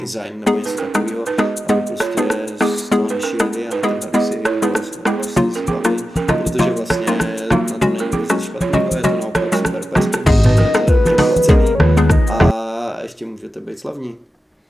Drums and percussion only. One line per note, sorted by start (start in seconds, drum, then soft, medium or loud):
0.47 shaker medium
0.64 shaker soft
0.77 shaker soft
0.94 cross-stick medium
0.94 shaker medium
1.08 shaker medium
1.26 shaker medium
1.38 cross-stick medium
1.38 shaker soft
1.57 shaker loud
1.69 shaker medium
1.87 shaker soft
2.00 cross-stick medium
2.00 shaker soft
2.17 shaker medium
2.30 cross-stick medium
2.30 shaker medium
2.48 shaker medium
2.61 cross-stick medium
2.61 shaker soft
2.78 shaker medium
2.92 shaker medium
3.09 shaker soft
3.22 shaker soft
3.39 cross-stick medium
3.39 shaker medium
3.53 shaker medium
3.71 shaker medium
3.83 shaker soft
4.01 shaker medium
4.14 shaker medium
4.32 shaker soft
4.45 cross-stick medium
4.45 shaker soft
4.62 shaker medium
4.75 cross-stick medium
4.75 shaker medium
4.93 shaker medium
5.05 cross-stick medium
5.05 shaker soft
5.23 shaker medium
5.36 low conga medium
5.36 shaker medium
5.54 shaker soft
5.67 high conga medium
5.67 shaker soft
5.84 cross-stick medium
5.84 shaker medium
5.98 shaker medium
6.16 high conga medium
6.16 shaker medium
6.28 cross-stick medium
6.28 high conga medium
6.28 low conga medium
6.28 shaker soft
6.46 high conga medium
6.46 shaker loud
6.59 low conga medium
6.59 shaker medium
6.76 shaker soft
6.90 cross-stick loud
6.90 high conga medium
6.90 shaker soft
7.07 shaker medium
7.20 cross-stick medium
7.20 high conga medium
7.20 shaker medium
7.37 shaker medium
7.50 cross-stick medium
7.50 high conga medium
7.50 low conga medium
7.50 shaker soft
7.68 shaker loud
7.81 low conga medium
7.81 shaker medium
7.99 shaker soft
8.12 high conga medium
8.12 shaker soft
8.29 cross-stick medium
8.29 shaker medium
8.43 shaker medium
8.61 high conga medium
8.61 shaker medium
8.73 high conga medium
8.73 low conga medium
8.73 shaker soft
8.91 high conga medium
8.91 shaker loud
9.04 low conga medium
9.04 shaker medium
9.21 shaker soft
9.35 cross-stick loud
9.35 high conga medium
9.35 shaker soft
9.52 shaker medium
9.65 cross-stick medium
9.65 high conga medium
9.65 shaker medium
9.82 shaker medium
9.95 cross-stick medium
9.95 high conga medium
9.95 low conga medium
9.95 shaker soft
10.13 cross-stick medium
10.13 shaker loud
10.26 kick loud
10.26 crash loud
10.26 low conga medium
10.26 shaker medium
10.43 mid tom medium
10.43 shaker soft
10.57 high conga medium
10.57 shaker medium
10.74 cross-stick loud
10.74 shaker medium
10.88 kick medium
10.88 shaker medium
11.06 high conga medium
11.06 shaker medium
11.18 cross-stick medium
11.18 open hi-hat medium
11.18 high conga medium
11.18 low conga medium
11.36 high conga medium
11.36 shaker medium
11.48 kick loud
11.48 low conga medium
11.48 shaker medium
11.66 shaker soft
11.80 cross-stick loud
11.80 high conga medium
11.97 shaker medium
12.10 kick loud
12.10 cross-stick medium
12.10 shaker medium
12.27 shaker medium
12.40 cross-stick medium
12.40 high conga medium
12.40 low conga medium